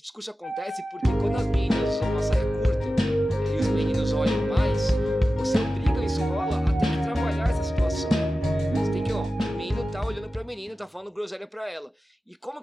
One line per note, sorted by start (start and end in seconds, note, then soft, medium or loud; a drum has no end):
0.43 1.09 G5 loud
1.03 1.31 G#1 medium
1.03 1.66 G#3 medium
1.03 3.57 C4 medium
1.03 1.68 C4 medium
1.03 3.57 D#4 medium
1.03 1.69 G4 medium
1.03 3.58 G4 medium
1.03 kick loud
1.03 closed hi-hat medium
1.07 1.70 A#4 medium
1.07 3.59 A#4 medium
1.07 1.73 F5 loud
1.22 closed hi-hat soft
1.37 1.89 G#1 medium
1.37 closed hi-hat medium
1.53 kick medium
1.53 closed hi-hat soft
1.67 1.99 G#3 medium
1.67 1.99 C4 medium
1.67 2.00 G4 medium
1.67 2.01 A#4 medium
1.67 2.37 D#5 loud
1.67 snare medium
1.67 closed hi-hat medium
2.00 2.94 G#1 medium
2.00 2.31 G#3 medium
2.00 2.32 C4 medium
2.00 2.33 G4 loud
2.00 2.34 A#4 medium
2.00 closed hi-hat medium
2.18 closed hi-hat soft
2.32 2.81 G#3 medium
2.32 2.82 C4 medium
2.32 2.80 G4 medium
2.32 2.79 A#4 medium
2.32 3.01 C5 medium
2.32 kick medium
2.32 closed hi-hat medium
2.65 kick medium
2.65 closed hi-hat medium
2.80 3.28 C4 soft
2.80 3.29 G4 soft
2.80 3.29 A#4 medium
2.80 closed hi-hat soft
2.97 3.23 G1 medium
2.97 3.31 A#4 medium
2.97 snare loud
2.97 closed hi-hat loud
3.28 3.55 G1 medium
3.28 3.59 G#3 medium
3.28 3.61 C4 medium
3.28 3.62 G4 medium
3.28 3.63 A#4 medium
3.28 closed hi-hat medium
3.33 5.58 C5 loud
3.45 closed hi-hat medium
3.59 3.87 G#1 medium
3.59 5.83 G3 medium
3.59 4.23 G#3 medium
3.59 5.81 C4 medium
3.59 4.24 C4 medium
3.59 5.82 D#4 medium
3.59 closed hi-hat medium
3.63 4.25 G4 medium
3.63 4.27 A#4 medium
3.63 5.84 A#4 medium
3.78 snare soft
3.78 closed hi-hat soft
3.94 4.45 G#1 medium
3.94 closed hi-hat medium
4.10 closed hi-hat soft
4.24 4.55 G#3 medium
4.24 4.56 C4 medium
4.24 4.57 G4 medium
4.24 4.58 A#4 medium
4.24 snare loud
4.24 closed hi-hat medium
4.56 5.50 G#1 medium
4.56 4.88 G#3 medium
4.56 4.89 C4 loud
4.56 4.90 G4 medium
4.56 4.91 A#4 loud
4.56 kick medium
4.56 closed hi-hat medium
4.74 closed hi-hat medium
4.89 5.38 G#3 medium
4.89 5.38 C4 medium
4.89 5.39 G4 medium
4.89 5.35 A#4 medium
4.89 kick medium
4.89 closed hi-hat medium
5.06 closed hi-hat soft
5.22 kick medium
5.22 closed hi-hat medium
5.36 5.86 C4 soft
5.36 5.85 A#4 medium
5.36 closed hi-hat soft
5.54 5.80 G1 medium
5.54 6.22 G#5 loud
5.54 snare loud
5.54 closed hi-hat medium
5.84 6.38 D#2 loud
5.84 6.15 D#3 medium
5.84 7.74 C#4 medium
5.84 6.17 C#4 medium
5.84 7.75 D#4 soft
5.84 7.76 F#4 medium
5.84 6.18 F#4 medium
5.84 kick loud
5.84 open hi-hat soft
5.88 5.94 A4 medium
5.88 6.19 A#4 medium
5.95 7.79 A#4 medium
6.02 closed hi-hat soft
6.17 6.81 D#3 medium
6.17 6.82 C#4 medium
6.17 6.83 F#4 medium
6.17 6.85 A#4 medium
6.17 7.18 F#5 loud
6.17 closed hi-hat medium
6.50 7.02 D#2 medium
6.50 closed hi-hat medium
6.67 kick medium
6.67 closed hi-hat soft
6.81 7.13 D#3 medium
6.81 7.14 C#4 medium
6.81 7.14 F#4 medium
6.81 snare medium
6.81 closed hi-hat medium
6.86 7.15 A#4 medium
6.98 closed hi-hat soft
7.14 8.07 D#2 medium
7.14 7.44 D#3 medium
7.14 7.46 C#4 medium
7.14 7.47 F#4 medium
7.14 7.48 A#4 medium
7.14 7.48 F5 loud
7.14 closed hi-hat medium
7.31 closed hi-hat medium
7.45 7.94 D#3 soft
7.45 7.95 C#4 medium
7.45 7.94 F#4 medium
7.45 8.78 D#5 loud
7.45 kick medium
7.45 closed hi-hat loud
7.50 7.92 A#4 medium
7.63 closed hi-hat soft
7.78 8.75 C#4 soft
7.78 8.75 F4 soft
7.78 8.75 F#4 soft
7.78 8.76 A#4 medium
7.78 kick medium
7.78 closed hi-hat medium
7.93 8.41 C#4 soft
7.93 8.42 F#4 soft
7.93 8.42 A#4 medium
7.93 closed hi-hat medium
8.11 8.37 D#2 medium
8.11 snare loud
8.11 closed hi-hat loud
8.41 8.75 F#1 medium
8.41 8.74 D#3 medium
8.41 8.74 C#4 medium
8.41 8.75 F#4 medium
8.41 8.75 A#4 medium
8.41 closed hi-hat medium
8.59 closed hi-hat medium
8.72 9.01 G#1 medium
8.72 11.28 G3 medium
8.72 9.38 G#3 medium
8.72 11.26 C4 medium
8.72 9.39 C4 medium
8.72 11.27 D#4 medium
8.72 closed hi-hat medium
8.77 9.41 A#4 medium
8.77 11.28 A#4 medium
8.77 10.68 G#5 loud
9.06 9.58 G#1 medium
9.06 closed hi-hat medium
9.24 closed hi-hat soft
9.38 9.68 G#3 medium
9.38 9.70 C4 medium
9.38 9.71 A#4 medium
9.38 snare loud
9.38 closed hi-hat medium
9.70 10.63 G#1 medium
9.70 10.01 G#3 medium
9.70 10.02 C4 medium
9.70 10.04 A#4 loud
9.70 kick medium
9.70 closed hi-hat medium
9.88 closed hi-hat soft
10.02 10.51 G#3 medium
10.02 10.51 C4 medium
10.02 10.50 A#4 medium
10.02 kick medium
10.02 closed hi-hat loud
10.35 kick medium
10.35 closed hi-hat medium
10.51 10.99 C4 soft
10.51 10.99 G4 medium
10.51 10.99 A#4 medium
10.51 closed hi-hat soft
10.67 10.93 G#2 medium
10.67 snare loud
10.67 closed hi-hat loud
10.98 11.25 G#1 medium
10.98 11.31 G#3 medium
10.98 11.32 C4 medium
10.98 11.32 G4 medium
10.98 11.33 A#4 medium
10.98 closed hi-hat medium
11.15 closed hi-hat medium